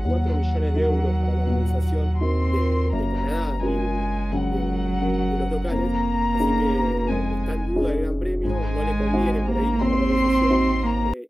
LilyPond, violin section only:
\new Staff \with { instrumentName = "Violin section" } { \time 4/4 \key des \major \tempo 4 = 87 ges''2. c'''4 | bes''4 aes''4 ges''2 | bes''2 aes''4 r4 | aes''4. bes''8 c'''4. bes''8 | }